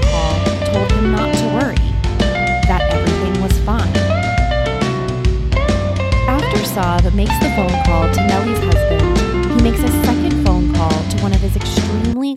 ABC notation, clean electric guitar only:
X:1
M:4/4
L:1/8
Q:"Swing" 1/4=138
K:Dmix
V:1 name="Clean electric guitar"
z [D,F,CE] [D,F,CE] z2 [D,F,CE] [D,F,CE] z | z [G,B,=FA] [G,B,FA] z2 [G,B,FA] [G,B,FA] z | z [D,F,CE] [D,F,CE] z2 [D,F,CE] [D,F,CE] z | z [D,F,CE] [D,F,CE] z2 [D,F,CE] [D,F,CE] z |
z [A,,G,B,^C] [A,,G,B,C] z2 [A,,G,B,C] [A,,G,B,C] z | z [G,B,=FA] [G,B,FA] z2 [G,B,FA] [G,B,FA] z | z [D,F,CE] [D,F,CE] z2 [G,B,=FA] [G,B,FA] z |]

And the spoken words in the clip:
call told him not to worry, that everything was fine. After Sav makes the phone call to Nellie's husband, he makes a second phone call to one of his extremely